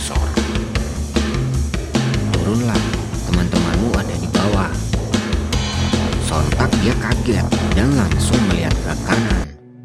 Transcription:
Already playing: D2
0.15 D2, kick, open hi-hat
0.36 D2, snare, open hi-hat
0.55 A2, kick, open hi-hat
0.75 D2, kick, open hi-hat
0.95 D2, open hi-hat
1.14 D2, snare, open hi-hat
1.34 C3, kick, open hi-hat
1.54 D2, open hi-hat
1.73 D2, kick, open hi-hat
1.94 C3, snare, open hi-hat
2.13 G#1, kick, open hi-hat
2.33 A1, kick, open hi-hat
2.53 A1, open hi-hat
2.73 A1, snare, open hi-hat
2.93 A1, kick, open hi-hat
3.13 A1, open hi-hat
3.34 A1, kick, open hi-hat
3.53 A1, snare, open hi-hat
3.74 E2, kick, open hi-hat
3.94 A1, kick, open hi-hat
4.13 A1, open hi-hat
4.33 A1, snare, open hi-hat
4.53 G2, kick, open hi-hat
4.72 A1, open hi-hat
4.93 A1, kick, open hi-hat
5.12 G2, snare, open hi-hat
5.32 D#2, kick, open hi-hat
5.52 E1, kick, crash
5.72 E1, open hi-hat
5.92 E1, snare, open hi-hat
6.12 E1, kick, open hi-hat
6.32 E1, open hi-hat
6.51 E1, kick, open hi-hat
6.71 E1, snare, open hi-hat
6.92 B1, kick, open hi-hat
7.12 E1, kick, open hi-hat
7.31 E1, open hi-hat
7.51 E1, snare, open hi-hat
7.71 D2, kick, open hi-hat
7.91 E1, open hi-hat
8.11 E1, kick, open hi-hat
8.31 D2, snare, open hi-hat
8.51 G#1, kick, open hi-hat
8.70 A1, kick, open hi-hat
8.91 A1, open hi-hat
9.10 A1, snare, open hi-hat
9.30 A1, kick, open hi-hat

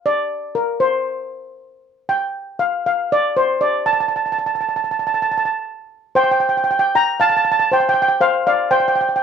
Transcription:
0.06 D5
0.55 A#4
0.80 C5
2.09 G5
2.59 F5
2.86 F5
3.12 D5
3.37 C5
3.61 D5
3.86 A5
3.93 A5
4.01 A5
4.08 A5
4.16 A5
4.26 A5
4.32 A5
4.38 A5
4.46 A5
4.55 A5
4.61 A5
4.69 A5
4.76 A5
4.84 A5
4.91 A5
4.99 A5
5.07 A5
5.14 A5
5.22 A5
5.32 A5
5.38 A5
5.45 A5
6.15 C5 G5
6.24 G5
6.31 G5
6.40 G5
6.49 G5
6.57 G5
6.64 G5
6.71 G5
6.79 G5
6.95 G5 A#5
7.20 F5 A5
7.30 A5
7.37 A5
7.45 A5
7.52 A5
7.60 A5
7.72 C5 G5
7.80 G5
7.89 G5
7.94 G5
8.02 G5
8.08 G5
8.21 C5 F5
8.47 D5 F5
8.71 C5 G5
8.80 G5
8.88 G5
8.96 G5
9.01 G5
9.09 G5
9.16 G5

